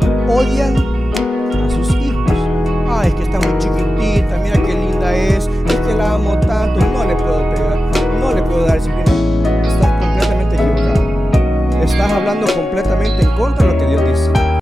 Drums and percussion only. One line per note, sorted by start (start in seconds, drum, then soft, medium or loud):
0.02 kick loud
0.02 closed hi-hat medium
0.40 closed hi-hat soft
0.77 kick medium
0.77 closed hi-hat soft
1.15 finger snap loud
1.15 closed hi-hat medium
1.52 closed hi-hat medium
1.90 kick medium
1.90 closed hi-hat soft
2.28 kick loud
2.28 closed hi-hat medium
2.66 closed hi-hat soft
3.04 kick medium
3.04 closed hi-hat soft
3.41 finger snap loud
3.41 closed hi-hat medium
3.79 closed hi-hat soft
4.16 kick medium
4.16 closed hi-hat soft
4.54 kick loud
4.54 closed hi-hat medium
4.93 closed hi-hat soft
5.30 kick medium
5.30 closed hi-hat medium
5.68 snare loud
5.68 closed hi-hat medium
6.05 closed hi-hat soft
6.42 kick medium
6.42 closed hi-hat soft
6.81 kick loud
6.81 closed hi-hat medium
7.19 closed hi-hat soft
7.56 closed hi-hat medium
7.93 snare loud
7.93 closed hi-hat medium
8.31 closed hi-hat soft
8.69 kick medium
8.69 closed hi-hat soft
9.06 kick loud
9.06 closed hi-hat medium
9.06 crash loud
9.45 closed hi-hat soft
9.82 kick loud
9.82 closed hi-hat medium
10.20 snare loud
10.20 closed hi-hat medium
10.58 closed hi-hat medium
10.95 kick loud
10.95 closed hi-hat medium
11.34 kick loud
11.34 closed hi-hat medium
11.72 closed hi-hat soft
12.09 closed hi-hat medium
12.47 snare loud
12.47 closed hi-hat medium
12.85 closed hi-hat medium
13.22 kick loud
13.22 closed hi-hat medium
13.60 kick loud
13.60 closed hi-hat medium
13.98 closed hi-hat soft
14.35 kick loud
14.35 closed hi-hat medium